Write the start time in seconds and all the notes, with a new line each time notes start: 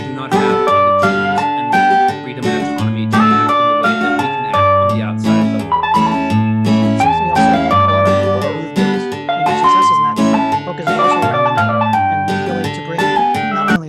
Already playing: D3
0.31 D3 G3 B3 G4 A4
0.49 B3 G4
0.67 G2 D5
1.02 D3 G3 B3 G4 F5
1.38 D3 A5
1.72 D3 G3 B3 G4 G5
1.90 B3 G4
2.08 D3
2.43 D3 A3 D4 F#4
2.60 D4 F#4
2.78 A2
3.12 D3 A3 D4 F#4 A4
3.30 D4 F#4
3.49 D3 D5
3.83 D3 A3 D4 F#4 F5
4.01 D4 F#4
4.19 C#3 A5
4.54 G2 D5
4.89 A2
5.24 E3 A3 C#4 E4
5.41 C#4 E4
5.59 E2
5.72 B5
5.83 A5
5.94 E3 A3 C#4 E4 B5
6.06 A5
6.11 C#4 E4
6.30 A2
6.65 E3 A3 C#4 E4
6.82 C#4 E4
7.00 E2 A5
7.35 E3 A3 C#4 E4 G5
7.53 C#4 E4 F5
7.71 G2 D5
7.88 D5
8.05 D3 G3 B3 G4
8.23 B3 G4
8.42 D3
8.76 D3 G3 B3 G4
8.93 B3 G4
9.12 D3
9.29 F5
9.46 D3 A3 D4 F#4 A5
9.63 D4 F#4 C6
9.82 A2
10.16 E3 A3 C#4 E4
10.34 C#4 E4 A5
10.52 D3
10.87 D3 A3 D4 F#4 F5
10.99 D5
11.04 D4 F#4
11.11 A5
11.22 B2 F5
11.34 D5
11.46 A5
11.57 A2 F5
11.69 D5
11.81 A5
11.93 G2 G5
12.28 D3 G3 B3 G4
12.46 B3 G4
12.64 D3
12.98 D3 G3 B3 G4 A5
13.16 B3 G4 G#5
13.34 D3 G5
13.51 E5
13.68 D3 A3 D4 F#4 F#5